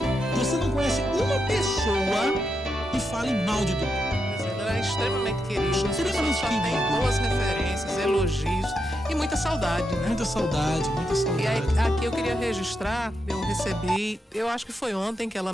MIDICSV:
0, 0, Header, 1, 4, 480
1, 0, Start_track
1, 0, Key_signature, 1, "major"
1, 0, Tempo, 291262
1, 51, Time_signature, 4, 2, 24, 8
1, 23011, End_track
2, 0, Start_track
2, 0, Title_t, "Fiddle"
2, 0, Program_c, 0, 110
2, 46, Note_on_c, 0, 74, 103
2, 301, Note_off_c, 0, 74, 0
2, 311, Note_on_c, 0, 72, 92
2, 959, Note_off_c, 0, 72, 0
2, 1283, Note_on_c, 0, 74, 93
2, 1468, Note_on_c, 0, 76, 89
2, 1493, Note_off_c, 0, 74, 0
2, 1940, Note_off_c, 0, 76, 0
2, 1950, Note_on_c, 0, 79, 107
2, 2425, Note_on_c, 0, 83, 115
2, 2449, Note_off_c, 0, 79, 0
2, 2938, Note_on_c, 0, 81, 116
2, 2962, Note_off_c, 0, 83, 0
2, 3199, Note_on_c, 0, 79, 106
2, 3224, Note_off_c, 0, 81, 0
2, 3666, Note_on_c, 0, 78, 94
2, 3690, Note_off_c, 0, 79, 0
2, 3885, Note_off_c, 0, 78, 0
2, 3900, Note_on_c, 0, 76, 106
2, 4373, Note_on_c, 0, 74, 92
2, 4398, Note_off_c, 0, 76, 0
2, 5119, Note_off_c, 0, 74, 0
2, 5353, Note_on_c, 0, 74, 88
2, 5827, Note_on_c, 0, 76, 96
2, 5851, Note_off_c, 0, 74, 0
2, 6309, Note_on_c, 0, 79, 106
2, 6333, Note_off_c, 0, 76, 0
2, 6798, Note_on_c, 0, 78, 92
2, 6822, Note_off_c, 0, 79, 0
2, 7298, Note_on_c, 0, 76, 79
2, 7323, Note_off_c, 0, 78, 0
2, 7753, Note_off_c, 0, 76, 0
2, 7769, Note_on_c, 0, 79, 99
2, 8052, Note_on_c, 0, 83, 101
2, 8077, Note_off_c, 0, 79, 0
2, 8716, Note_off_c, 0, 83, 0
2, 9161, Note_on_c, 0, 74, 90
2, 9610, Note_off_c, 0, 74, 0
2, 9649, Note_on_c, 0, 76, 103
2, 10127, Note_on_c, 0, 78, 111
2, 10152, Note_off_c, 0, 76, 0
2, 10588, Note_on_c, 0, 81, 111
2, 10613, Note_off_c, 0, 78, 0
2, 11077, Note_off_c, 0, 81, 0
2, 11086, Note_on_c, 0, 81, 108
2, 11532, Note_off_c, 0, 81, 0
2, 11570, Note_on_c, 0, 79, 116
2, 13208, Note_off_c, 0, 79, 0
2, 23011, End_track
3, 0, Start_track
3, 0, Title_t, "Steel-string acoustic guitar"
3, 0, Program_c, 1, 25
3, 62, Note_on_c, 1, 48, 84
3, 523, Note_on_c, 1, 52, 80
3, 534, Note_on_c, 1, 55, 97
3, 546, Note_on_c, 1, 60, 97
3, 557, Note_on_c, 1, 64, 95
3, 772, Note_off_c, 1, 64, 0
3, 784, Note_off_c, 1, 52, 0
3, 789, Note_off_c, 1, 55, 0
3, 792, Note_on_c, 1, 64, 61
3, 795, Note_off_c, 1, 60, 0
3, 824, Note_on_c, 1, 60, 56
3, 974, Note_off_c, 1, 48, 0
3, 1000, Note_off_c, 1, 64, 0
3, 1015, Note_on_c, 1, 43, 94
3, 1016, Note_off_c, 1, 60, 0
3, 1473, Note_on_c, 1, 52, 96
3, 1481, Note_on_c, 1, 55, 88
3, 1491, Note_on_c, 1, 60, 98
3, 1504, Note_on_c, 1, 64, 101
3, 1730, Note_off_c, 1, 64, 0
3, 1738, Note_off_c, 1, 52, 0
3, 1743, Note_off_c, 1, 55, 0
3, 1748, Note_off_c, 1, 60, 0
3, 1750, Note_on_c, 1, 64, 62
3, 1778, Note_on_c, 1, 60, 47
3, 1931, Note_off_c, 1, 43, 0
3, 1959, Note_off_c, 1, 64, 0
3, 1962, Note_on_c, 1, 43, 91
3, 1973, Note_off_c, 1, 60, 0
3, 2455, Note_on_c, 1, 50, 95
3, 2456, Note_on_c, 1, 55, 93
3, 2471, Note_on_c, 1, 59, 104
3, 2478, Note_on_c, 1, 67, 97
3, 2703, Note_off_c, 1, 67, 0
3, 2710, Note_off_c, 1, 50, 0
3, 2710, Note_off_c, 1, 55, 0
3, 2718, Note_off_c, 1, 59, 0
3, 2723, Note_on_c, 1, 67, 53
3, 2744, Note_on_c, 1, 59, 54
3, 2884, Note_off_c, 1, 43, 0
3, 2924, Note_on_c, 1, 50, 100
3, 2925, Note_off_c, 1, 67, 0
3, 2936, Note_off_c, 1, 59, 0
3, 3381, Note_off_c, 1, 50, 0
3, 3401, Note_on_c, 1, 50, 87
3, 3413, Note_on_c, 1, 55, 100
3, 3421, Note_on_c, 1, 59, 96
3, 3428, Note_on_c, 1, 67, 91
3, 3662, Note_off_c, 1, 50, 0
3, 3663, Note_off_c, 1, 67, 0
3, 3668, Note_off_c, 1, 55, 0
3, 3673, Note_off_c, 1, 59, 0
3, 3682, Note_on_c, 1, 67, 62
3, 3708, Note_on_c, 1, 59, 51
3, 3885, Note_off_c, 1, 67, 0
3, 3893, Note_on_c, 1, 50, 90
3, 3898, Note_off_c, 1, 59, 0
3, 4345, Note_off_c, 1, 50, 0
3, 4364, Note_on_c, 1, 50, 91
3, 4378, Note_on_c, 1, 57, 97
3, 4386, Note_on_c, 1, 62, 102
3, 4389, Note_on_c, 1, 66, 108
3, 4600, Note_off_c, 1, 66, 0
3, 4620, Note_on_c, 1, 66, 60
3, 4624, Note_off_c, 1, 50, 0
3, 4625, Note_off_c, 1, 62, 0
3, 4631, Note_off_c, 1, 57, 0
3, 4645, Note_on_c, 1, 62, 45
3, 4833, Note_off_c, 1, 66, 0
3, 4841, Note_on_c, 1, 52, 89
3, 4846, Note_off_c, 1, 62, 0
3, 5305, Note_off_c, 1, 52, 0
3, 5325, Note_on_c, 1, 50, 83
3, 5786, Note_off_c, 1, 50, 0
3, 5813, Note_on_c, 1, 48, 91
3, 6282, Note_on_c, 1, 52, 87
3, 6295, Note_on_c, 1, 55, 98
3, 6300, Note_on_c, 1, 60, 97
3, 6308, Note_on_c, 1, 64, 95
3, 6728, Note_off_c, 1, 48, 0
3, 6744, Note_off_c, 1, 52, 0
3, 6751, Note_off_c, 1, 55, 0
3, 6754, Note_off_c, 1, 60, 0
3, 6757, Note_off_c, 1, 64, 0
3, 6771, Note_on_c, 1, 47, 96
3, 7229, Note_off_c, 1, 47, 0
3, 7240, Note_on_c, 1, 45, 88
3, 7703, Note_off_c, 1, 45, 0
3, 7730, Note_on_c, 1, 43, 89
3, 8203, Note_on_c, 1, 50, 79
3, 8209, Note_on_c, 1, 55, 88
3, 8222, Note_on_c, 1, 59, 92
3, 8233, Note_on_c, 1, 67, 107
3, 8441, Note_off_c, 1, 67, 0
3, 8460, Note_on_c, 1, 67, 58
3, 8461, Note_off_c, 1, 50, 0
3, 8465, Note_off_c, 1, 55, 0
3, 8471, Note_off_c, 1, 59, 0
3, 8488, Note_on_c, 1, 59, 46
3, 8646, Note_off_c, 1, 43, 0
3, 8672, Note_off_c, 1, 67, 0
3, 8686, Note_off_c, 1, 59, 0
3, 8689, Note_on_c, 1, 50, 96
3, 9135, Note_off_c, 1, 50, 0
3, 9154, Note_on_c, 1, 50, 96
3, 9165, Note_on_c, 1, 55, 89
3, 9177, Note_on_c, 1, 59, 94
3, 9179, Note_on_c, 1, 67, 113
3, 9410, Note_off_c, 1, 67, 0
3, 9417, Note_off_c, 1, 50, 0
3, 9422, Note_off_c, 1, 55, 0
3, 9428, Note_off_c, 1, 59, 0
3, 9430, Note_on_c, 1, 67, 61
3, 9453, Note_on_c, 1, 59, 47
3, 9637, Note_off_c, 1, 67, 0
3, 9640, Note_on_c, 1, 50, 94
3, 9648, Note_off_c, 1, 59, 0
3, 10084, Note_off_c, 1, 50, 0
3, 10103, Note_on_c, 1, 50, 80
3, 10119, Note_on_c, 1, 57, 85
3, 10122, Note_on_c, 1, 62, 102
3, 10133, Note_on_c, 1, 66, 101
3, 10573, Note_off_c, 1, 50, 0
3, 10581, Note_off_c, 1, 57, 0
3, 10583, Note_off_c, 1, 62, 0
3, 10588, Note_off_c, 1, 66, 0
3, 10598, Note_on_c, 1, 45, 95
3, 11066, Note_on_c, 1, 50, 101
3, 11073, Note_on_c, 1, 57, 96
3, 11085, Note_on_c, 1, 62, 92
3, 11097, Note_on_c, 1, 66, 102
3, 11325, Note_off_c, 1, 66, 0
3, 11332, Note_off_c, 1, 50, 0
3, 11336, Note_off_c, 1, 57, 0
3, 11342, Note_off_c, 1, 62, 0
3, 11345, Note_on_c, 1, 66, 62
3, 11366, Note_on_c, 1, 62, 50
3, 11519, Note_off_c, 1, 45, 0
3, 11553, Note_off_c, 1, 66, 0
3, 11558, Note_on_c, 1, 43, 99
3, 11564, Note_off_c, 1, 62, 0
3, 12035, Note_on_c, 1, 50, 83
3, 12039, Note_on_c, 1, 55, 93
3, 12049, Note_on_c, 1, 59, 108
3, 12061, Note_on_c, 1, 67, 89
3, 12479, Note_off_c, 1, 43, 0
3, 12494, Note_off_c, 1, 50, 0
3, 12501, Note_off_c, 1, 55, 0
3, 12506, Note_off_c, 1, 59, 0
3, 12512, Note_off_c, 1, 67, 0
3, 12514, Note_on_c, 1, 50, 102
3, 12960, Note_off_c, 1, 50, 0
3, 12980, Note_on_c, 1, 50, 86
3, 12996, Note_on_c, 1, 55, 100
3, 13003, Note_on_c, 1, 59, 101
3, 13009, Note_on_c, 1, 67, 106
3, 13217, Note_off_c, 1, 67, 0
3, 13237, Note_on_c, 1, 67, 58
3, 13247, Note_off_c, 1, 59, 0
3, 13248, Note_off_c, 1, 50, 0
3, 13257, Note_off_c, 1, 55, 0
3, 13267, Note_on_c, 1, 59, 46
3, 13459, Note_off_c, 1, 67, 0
3, 13474, Note_off_c, 1, 59, 0
3, 13942, Note_on_c, 1, 81, 82
3, 14212, Note_off_c, 1, 81, 0
3, 14231, Note_on_c, 1, 78, 101
3, 14437, Note_off_c, 1, 78, 0
3, 14437, Note_on_c, 1, 79, 100
3, 14700, Note_off_c, 1, 79, 0
3, 14706, Note_on_c, 1, 71, 75
3, 14918, Note_off_c, 1, 71, 0
3, 14918, Note_on_c, 1, 74, 88
3, 15180, Note_off_c, 1, 74, 0
3, 15191, Note_on_c, 1, 79, 112
3, 15382, Note_off_c, 1, 79, 0
3, 15389, Note_on_c, 1, 78, 89
3, 15658, Note_off_c, 1, 78, 0
3, 15658, Note_on_c, 1, 76, 90
3, 15857, Note_off_c, 1, 76, 0
3, 15863, Note_on_c, 1, 74, 94
3, 16115, Note_off_c, 1, 74, 0
3, 16121, Note_on_c, 1, 73, 106
3, 16343, Note_off_c, 1, 73, 0
3, 16353, Note_on_c, 1, 72, 96
3, 16618, Note_off_c, 1, 72, 0
3, 16626, Note_on_c, 1, 64, 52
3, 16836, Note_off_c, 1, 64, 0
3, 16847, Note_on_c, 1, 69, 80
3, 17106, Note_off_c, 1, 69, 0
3, 17116, Note_on_c, 1, 72, 100
3, 17319, Note_off_c, 1, 72, 0
3, 17326, Note_on_c, 1, 71, 92
3, 17585, Note_off_c, 1, 71, 0
3, 17585, Note_on_c, 1, 67, 81
3, 17796, Note_off_c, 1, 67, 0
3, 17805, Note_on_c, 1, 69, 94
3, 18065, Note_off_c, 1, 69, 0
3, 18075, Note_on_c, 1, 66, 82
3, 18288, Note_off_c, 1, 66, 0
3, 18288, Note_on_c, 1, 67, 85
3, 18547, Note_off_c, 1, 67, 0
3, 18556, Note_on_c, 1, 68, 103
3, 18757, Note_off_c, 1, 68, 0
3, 18764, Note_on_c, 1, 69, 87
3, 19025, Note_off_c, 1, 69, 0
3, 19046, Note_on_c, 1, 71, 96
3, 19241, Note_off_c, 1, 71, 0
3, 19248, Note_on_c, 1, 69, 86
3, 19507, Note_off_c, 1, 69, 0
3, 19522, Note_on_c, 1, 67, 88
3, 19725, Note_off_c, 1, 67, 0
3, 19737, Note_on_c, 1, 66, 85
3, 19978, Note_off_c, 1, 66, 0
3, 19985, Note_on_c, 1, 64, 89
3, 20197, Note_off_c, 1, 64, 0
3, 20208, Note_on_c, 1, 66, 86
3, 21103, Note_off_c, 1, 66, 0
3, 21920, Note_on_c, 1, 83, 106
3, 22116, Note_off_c, 1, 83, 0
3, 22123, Note_on_c, 1, 81, 99
3, 22386, Note_off_c, 1, 81, 0
3, 22399, Note_on_c, 1, 74, 84
3, 22601, Note_on_c, 1, 78, 96
3, 22606, Note_off_c, 1, 74, 0
3, 22873, Note_off_c, 1, 78, 0
3, 22873, Note_on_c, 1, 81, 113
3, 23011, Note_off_c, 1, 81, 0
3, 23011, End_track
4, 0, Start_track
4, 0, Title_t, "Upright bass"
4, 0, Program_c, 2, 32
4, 42, Note_on_c, 2, 36, 95
4, 807, Note_off_c, 2, 36, 0
4, 1003, Note_on_c, 2, 31, 87
4, 1768, Note_off_c, 2, 31, 0
4, 1974, Note_on_c, 2, 31, 102
4, 2735, Note_off_c, 2, 31, 0
4, 2915, Note_on_c, 2, 38, 78
4, 3683, Note_off_c, 2, 38, 0
4, 3871, Note_on_c, 2, 38, 90
4, 4641, Note_off_c, 2, 38, 0
4, 4828, Note_on_c, 2, 33, 89
4, 5598, Note_off_c, 2, 33, 0
4, 5799, Note_on_c, 2, 36, 88
4, 6565, Note_off_c, 2, 36, 0
4, 6774, Note_on_c, 2, 43, 84
4, 7533, Note_off_c, 2, 43, 0
4, 7730, Note_on_c, 2, 31, 93
4, 8490, Note_off_c, 2, 31, 0
4, 8691, Note_on_c, 2, 35, 84
4, 9097, Note_off_c, 2, 35, 0
4, 9172, Note_on_c, 2, 36, 89
4, 9578, Note_off_c, 2, 36, 0
4, 9643, Note_on_c, 2, 38, 94
4, 10405, Note_off_c, 2, 38, 0
4, 10598, Note_on_c, 2, 33, 84
4, 11362, Note_off_c, 2, 33, 0
4, 11557, Note_on_c, 2, 31, 98
4, 12322, Note_off_c, 2, 31, 0
4, 12520, Note_on_c, 2, 38, 84
4, 13283, Note_off_c, 2, 38, 0
4, 13474, Note_on_c, 2, 31, 82
4, 14240, Note_off_c, 2, 31, 0
4, 14443, Note_on_c, 2, 38, 79
4, 15206, Note_off_c, 2, 38, 0
4, 15410, Note_on_c, 2, 33, 86
4, 16171, Note_off_c, 2, 33, 0
4, 16361, Note_on_c, 2, 28, 78
4, 17125, Note_off_c, 2, 28, 0
4, 17329, Note_on_c, 2, 28, 92
4, 18090, Note_off_c, 2, 28, 0
4, 18281, Note_on_c, 2, 35, 78
4, 19046, Note_off_c, 2, 35, 0
4, 19230, Note_on_c, 2, 38, 95
4, 20000, Note_off_c, 2, 38, 0
4, 20194, Note_on_c, 2, 33, 81
4, 20962, Note_off_c, 2, 33, 0
4, 21166, Note_on_c, 2, 38, 94
4, 21930, Note_off_c, 2, 38, 0
4, 22137, Note_on_c, 2, 33, 85
4, 22898, Note_off_c, 2, 33, 0
4, 23011, End_track
0, 0, End_of_file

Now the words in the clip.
você não conhece uma pessoa que fale mal de Dudu. Pois é, ele era extremamente querido, extremamente as pessoas só têm boas referências, elogios e muita saudade, né? Muita saudade, muita saudade. E aí, aqui eu queria registrar, eu recebi, eu acho que foi ontem que ela